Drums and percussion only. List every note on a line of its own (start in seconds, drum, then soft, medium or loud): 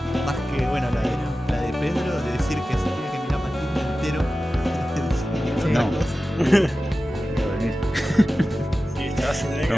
0.05 snare soft
0.14 snare loud
0.14 open hi-hat medium
0.26 snare soft
0.37 open hi-hat medium
0.59 kick loud
0.59 open hi-hat medium
0.81 open hi-hat medium
0.93 kick medium
1.04 snare loud
1.04 open hi-hat medium
1.26 open hi-hat medium
1.48 kick loud
1.48 open hi-hat medium
1.72 open hi-hat medium
1.95 snare loud
1.95 open hi-hat medium
2.18 open hi-hat medium
2.39 kick loud
2.39 open hi-hat medium
2.62 open hi-hat medium
2.73 kick medium
2.85 snare loud
2.85 open hi-hat loud
3.07 open hi-hat medium
3.30 kick loud
3.30 open hi-hat medium
3.53 open hi-hat medium
3.75 snare loud
3.75 open hi-hat medium
3.98 open hi-hat medium
4.20 kick loud
4.20 open hi-hat medium
4.43 open hi-hat medium
4.54 kick medium
4.64 snare loud
4.64 open hi-hat medium
4.88 open hi-hat medium
5.11 kick loud
5.11 snare medium
5.33 snare medium
5.45 snare medium
5.56 snare medium
5.79 snare medium
5.91 snare medium
6.00 kick medium
6.00 crash medium
6.23 closed hi-hat medium
6.46 snare loud
6.46 closed hi-hat medium
6.68 closed hi-hat medium
6.82 snare soft
6.92 kick loud
6.92 closed hi-hat loud
7.15 closed hi-hat medium
7.37 kick medium
7.37 snare loud
7.37 closed hi-hat medium
7.60 closed hi-hat medium
7.83 kick loud
7.83 closed hi-hat medium
8.05 closed hi-hat medium
8.28 snare loud
8.28 closed hi-hat loud
8.50 closed hi-hat medium
8.72 kick loud
8.72 closed hi-hat loud
8.95 closed hi-hat medium
9.17 kick medium
9.17 snare loud
9.17 closed hi-hat medium
9.40 closed hi-hat medium
9.63 kick medium
9.63 closed hi-hat medium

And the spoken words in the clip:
Más que, bueno, La de, no. la de Pedro, de decir que se tiene que mirar Matilda entero. sin mirar Sí. otra No. cosa. Hijo de mil. Sí, te vas a tener que No.